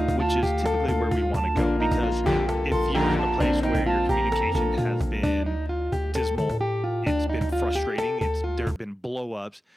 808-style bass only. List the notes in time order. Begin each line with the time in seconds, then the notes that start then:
0.08 D2
0.43 D2
0.88 D2
1.11 D2
1.34 D2
1.57 A#1
1.91 A#1
2.26 A#1
2.49 C2
2.72 A#1
3.40 A#1
3.75 A#1
4.09 A#1
4.43 F2
4.55 A#1
4.78 A#2
5.01 A#1
5.24 D2
5.92 D2
6.38 D3
6.49 A2
7.07 D2
7.41 D2
8.21 D2
8.67 D2